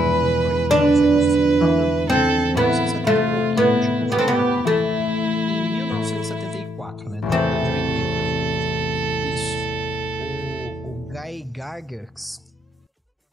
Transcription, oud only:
0, 0, Header, 1, 2, 480
1, 0, Start_track
1, 0, Key_signature, 0, "minor"
1, 0, Tempo, 924499
1, 1328, Time_signature, 4, 2, 24, 8
1, 1329, Tempo, 1011804
1, 1809, Tempo, 1102941
1, 2289, Tempo, 1239669
1, 2769, Tempo, 1411765
1, 3729, Tempo, 1321586
1, 4689, Tempo, 1379310
1, 5207, End_track
2, 0, Start_track
2, 0, Title_t, "Oud"
2, 0, Program_c, 0, 24
2, 0, Note_on_c, 0, 64, 65
2, 343, Note_off_c, 0, 64, 0
2, 367, Note_on_c, 0, 62, 68
2, 1088, Note_on_c, 0, 60, 59
2, 1103, Note_off_c, 0, 62, 0
2, 1332, Note_off_c, 0, 60, 0
2, 1334, Note_on_c, 0, 59, 51
2, 1551, Note_off_c, 0, 59, 0
2, 1571, Note_on_c, 0, 57, 61
2, 1809, Note_off_c, 0, 57, 0
2, 1810, Note_on_c, 0, 59, 53
2, 2041, Note_off_c, 0, 59, 0
2, 2047, Note_on_c, 0, 59, 45
2, 2076, Note_on_c, 0, 60, 40
2, 2082, Note_off_c, 0, 59, 0
2, 2115, Note_off_c, 0, 60, 0
2, 2116, Note_on_c, 0, 59, 47
2, 2285, Note_off_c, 0, 59, 0
2, 2287, Note_on_c, 0, 57, 49
2, 2987, Note_off_c, 0, 57, 0
2, 3247, Note_on_c, 0, 60, 47
2, 4415, Note_off_c, 0, 60, 0
2, 5207, End_track
0, 0, End_of_file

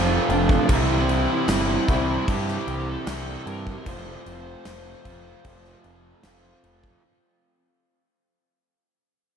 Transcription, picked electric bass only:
0, 0, Header, 1, 2, 480
1, 0, Start_track
1, 0, Tempo, 792602
1, 416, Time_signature, 4, 2, 24, 8
1, 5673, End_track
2, 0, Start_track
2, 0, Title_t, "Picked electric bass"
2, 0, Program_c, 0, 34
2, 0, Note_on_c, 0, 29, 101
2, 107, Note_off_c, 0, 29, 0
2, 175, Note_on_c, 0, 29, 93
2, 347, Note_off_c, 0, 29, 0
2, 419, Note_on_c, 0, 36, 78
2, 761, Note_off_c, 0, 36, 0
2, 896, Note_on_c, 0, 31, 91
2, 1068, Note_off_c, 0, 31, 0
2, 1141, Note_on_c, 0, 36, 108
2, 1312, Note_off_c, 0, 36, 0
2, 1381, Note_on_c, 0, 43, 104
2, 1551, Note_off_c, 0, 43, 0
2, 1618, Note_on_c, 0, 36, 80
2, 1790, Note_off_c, 0, 36, 0
2, 1858, Note_on_c, 0, 36, 91
2, 2030, Note_off_c, 0, 36, 0
2, 2097, Note_on_c, 0, 43, 92
2, 2269, Note_off_c, 0, 43, 0
2, 2340, Note_on_c, 0, 29, 92
2, 2511, Note_off_c, 0, 29, 0
2, 2580, Note_on_c, 0, 29, 92
2, 2751, Note_off_c, 0, 29, 0
2, 2818, Note_on_c, 0, 29, 99
2, 2990, Note_off_c, 0, 29, 0
2, 3059, Note_on_c, 0, 29, 106
2, 3230, Note_off_c, 0, 29, 0
2, 3299, Note_on_c, 0, 29, 99
2, 3470, Note_off_c, 0, 29, 0
2, 3538, Note_on_c, 0, 29, 83
2, 3709, Note_off_c, 0, 29, 0
2, 3781, Note_on_c, 0, 29, 95
2, 3951, Note_off_c, 0, 29, 0
2, 4018, Note_on_c, 0, 29, 79
2, 4189, Note_off_c, 0, 29, 0
2, 5673, End_track
0, 0, End_of_file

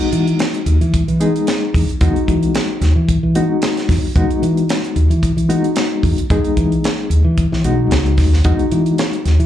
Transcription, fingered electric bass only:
0, 0, Header, 1, 3, 480
1, 0, Start_track
1, 0, Key_signature, 4, "major"
1, 0, Tempo, 536673
1, 1801, Time_signature, 4, 2, 24, 8
1, 8456, End_track
2, 0, Start_track
2, 0, Title_t, "Fingered electric bass"
2, 0, Program_c, 0, 33
2, 112, Note_on_c, 0, 52, 74
2, 295, Note_off_c, 0, 52, 0
2, 591, Note_on_c, 0, 39, 90
2, 692, Note_off_c, 0, 39, 0
2, 725, Note_on_c, 0, 52, 80
2, 908, Note_off_c, 0, 52, 0
2, 966, Note_on_c, 0, 52, 70
2, 1148, Note_off_c, 0, 52, 0
2, 1559, Note_on_c, 0, 40, 79
2, 1658, Note_off_c, 0, 40, 0
2, 1800, Note_on_c, 0, 40, 97
2, 1899, Note_off_c, 0, 40, 0
2, 2037, Note_on_c, 0, 52, 75
2, 2220, Note_off_c, 0, 52, 0
2, 2515, Note_on_c, 0, 39, 86
2, 2616, Note_off_c, 0, 39, 0
2, 2645, Note_on_c, 0, 52, 82
2, 2828, Note_off_c, 0, 52, 0
2, 2890, Note_on_c, 0, 52, 72
2, 3071, Note_off_c, 0, 52, 0
2, 3477, Note_on_c, 0, 40, 74
2, 3577, Note_off_c, 0, 40, 0
2, 3716, Note_on_c, 0, 40, 88
2, 3816, Note_off_c, 0, 40, 0
2, 3957, Note_on_c, 0, 52, 78
2, 4139, Note_off_c, 0, 52, 0
2, 4435, Note_on_c, 0, 39, 88
2, 4535, Note_off_c, 0, 39, 0
2, 4563, Note_on_c, 0, 52, 81
2, 4746, Note_off_c, 0, 52, 0
2, 4801, Note_on_c, 0, 52, 74
2, 4985, Note_off_c, 0, 52, 0
2, 5393, Note_on_c, 0, 40, 77
2, 5494, Note_off_c, 0, 40, 0
2, 5634, Note_on_c, 0, 40, 93
2, 5734, Note_off_c, 0, 40, 0
2, 5873, Note_on_c, 0, 52, 72
2, 6056, Note_off_c, 0, 52, 0
2, 6350, Note_on_c, 0, 39, 81
2, 6451, Note_off_c, 0, 39, 0
2, 6480, Note_on_c, 0, 52, 76
2, 6663, Note_off_c, 0, 52, 0
2, 6729, Note_on_c, 0, 52, 75
2, 6811, Note_off_c, 0, 52, 0
2, 6836, Note_on_c, 0, 35, 75
2, 7053, Note_off_c, 0, 35, 0
2, 7069, Note_on_c, 0, 37, 72
2, 7288, Note_off_c, 0, 37, 0
2, 7314, Note_on_c, 0, 39, 71
2, 7531, Note_off_c, 0, 39, 0
2, 7557, Note_on_c, 0, 40, 89
2, 7655, Note_off_c, 0, 40, 0
2, 7797, Note_on_c, 0, 52, 82
2, 7977, Note_off_c, 0, 52, 0
2, 8276, Note_on_c, 0, 39, 81
2, 8374, Note_off_c, 0, 39, 0
2, 8404, Note_on_c, 0, 52, 85
2, 8456, Note_off_c, 0, 52, 0
2, 8456, End_track
3, 0, Start_track
3, 0, Title_t, "Muted fingered electric bass strokes"
3, 1692, Note_on_c, 9, 29, 34
3, 1782, Note_off_c, 9, 29, 0
3, 1934, Note_on_c, 9, 29, 35
3, 2023, Note_off_c, 9, 29, 0
3, 3602, Note_on_c, 9, 29, 34
3, 3692, Note_off_c, 9, 29, 0
3, 3843, Note_on_c, 9, 29, 34
3, 3932, Note_off_c, 9, 29, 0
3, 5530, Note_on_c, 9, 29, 33
3, 5620, Note_off_c, 9, 29, 0
3, 5766, Note_on_c, 9, 29, 32
3, 5855, Note_off_c, 9, 29, 0
3, 7683, Note_on_c, 9, 29, 31
3, 7773, Note_off_c, 9, 29, 0
3, 8456, End_track
0, 0, End_of_file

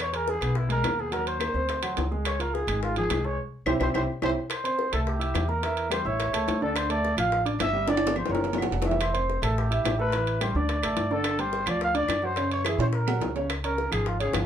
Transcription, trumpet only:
0, 0, Header, 1, 2, 480
1, 0, Start_track
1, 0, Tempo, 281294
1, 1915, Time_signature, 4, 2, 24, 8
1, 24671, End_track
2, 0, Start_track
2, 0, Title_t, "Trumpet"
2, 0, Program_c, 0, 56
2, 30, Note_on_c, 0, 73, 102
2, 252, Note_on_c, 0, 70, 97
2, 277, Note_off_c, 0, 73, 0
2, 498, Note_on_c, 0, 68, 94
2, 524, Note_off_c, 0, 70, 0
2, 965, Note_on_c, 0, 64, 82
2, 990, Note_off_c, 0, 68, 0
2, 1199, Note_off_c, 0, 64, 0
2, 1217, Note_on_c, 0, 70, 94
2, 1706, Note_on_c, 0, 68, 85
2, 1732, Note_off_c, 0, 70, 0
2, 1925, Note_on_c, 0, 70, 98
2, 1951, Note_off_c, 0, 68, 0
2, 2166, Note_on_c, 0, 72, 101
2, 2191, Note_off_c, 0, 70, 0
2, 3607, Note_off_c, 0, 72, 0
2, 3853, Note_on_c, 0, 73, 96
2, 4100, Note_on_c, 0, 70, 84
2, 4126, Note_off_c, 0, 73, 0
2, 4328, Note_on_c, 0, 68, 88
2, 4354, Note_off_c, 0, 70, 0
2, 4808, Note_off_c, 0, 68, 0
2, 4821, Note_on_c, 0, 65, 80
2, 5038, Note_off_c, 0, 65, 0
2, 5064, Note_on_c, 0, 68, 90
2, 5551, Note_on_c, 0, 73, 90
2, 5576, Note_off_c, 0, 68, 0
2, 5780, Note_off_c, 0, 73, 0
2, 6260, Note_on_c, 0, 72, 82
2, 6372, Note_off_c, 0, 72, 0
2, 6518, Note_on_c, 0, 72, 93
2, 6625, Note_off_c, 0, 72, 0
2, 6746, Note_on_c, 0, 72, 94
2, 6856, Note_off_c, 0, 72, 0
2, 7223, Note_on_c, 0, 72, 97
2, 7334, Note_off_c, 0, 72, 0
2, 7713, Note_on_c, 0, 72, 88
2, 8372, Note_off_c, 0, 72, 0
2, 8425, Note_on_c, 0, 69, 78
2, 8530, Note_off_c, 0, 69, 0
2, 8661, Note_on_c, 0, 67, 79
2, 9364, Note_on_c, 0, 70, 96
2, 9389, Note_off_c, 0, 67, 0
2, 10085, Note_off_c, 0, 70, 0
2, 10098, Note_on_c, 0, 72, 94
2, 10356, Note_on_c, 0, 73, 98
2, 10382, Note_off_c, 0, 72, 0
2, 11299, Note_off_c, 0, 73, 0
2, 11313, Note_on_c, 0, 69, 93
2, 11538, Note_on_c, 0, 72, 96
2, 11564, Note_off_c, 0, 69, 0
2, 11780, Note_on_c, 0, 74, 102
2, 11806, Note_off_c, 0, 72, 0
2, 12237, Note_off_c, 0, 74, 0
2, 12247, Note_on_c, 0, 77, 101
2, 12690, Note_off_c, 0, 77, 0
2, 12992, Note_on_c, 0, 76, 109
2, 13467, Note_on_c, 0, 74, 104
2, 13493, Note_off_c, 0, 76, 0
2, 13932, Note_off_c, 0, 74, 0
2, 13950, Note_on_c, 0, 72, 91
2, 14193, Note_on_c, 0, 70, 82
2, 14219, Note_off_c, 0, 72, 0
2, 14655, Note_off_c, 0, 70, 0
2, 15374, Note_on_c, 0, 72, 88
2, 16097, Note_on_c, 0, 69, 83
2, 16123, Note_off_c, 0, 72, 0
2, 16346, Note_on_c, 0, 67, 80
2, 16372, Note_off_c, 0, 69, 0
2, 17049, Note_off_c, 0, 67, 0
2, 17065, Note_on_c, 0, 71, 101
2, 17719, Note_off_c, 0, 71, 0
2, 17783, Note_on_c, 0, 72, 84
2, 18029, Note_on_c, 0, 74, 95
2, 18054, Note_off_c, 0, 72, 0
2, 18986, Note_on_c, 0, 69, 93
2, 19011, Note_off_c, 0, 74, 0
2, 19446, Note_on_c, 0, 72, 102
2, 19471, Note_off_c, 0, 69, 0
2, 19956, Note_on_c, 0, 74, 96
2, 19982, Note_off_c, 0, 72, 0
2, 20172, Note_off_c, 0, 74, 0
2, 20192, Note_on_c, 0, 77, 98
2, 20395, Note_off_c, 0, 77, 0
2, 20420, Note_on_c, 0, 74, 100
2, 20905, Note_on_c, 0, 72, 106
2, 20931, Note_off_c, 0, 74, 0
2, 21357, Note_off_c, 0, 72, 0
2, 21367, Note_on_c, 0, 73, 98
2, 21611, Note_on_c, 0, 68, 88
2, 21636, Note_off_c, 0, 73, 0
2, 21839, Note_off_c, 0, 68, 0
2, 21850, Note_on_c, 0, 72, 90
2, 21953, Note_off_c, 0, 72, 0
2, 22077, Note_on_c, 0, 70, 83
2, 22741, Note_off_c, 0, 70, 0
2, 23280, Note_on_c, 0, 70, 90
2, 23720, Note_off_c, 0, 70, 0
2, 23763, Note_on_c, 0, 68, 92
2, 24014, Note_on_c, 0, 65, 72
2, 24039, Note_off_c, 0, 68, 0
2, 24224, Note_off_c, 0, 65, 0
2, 24234, Note_on_c, 0, 68, 96
2, 24453, Note_off_c, 0, 68, 0
2, 24671, End_track
0, 0, End_of_file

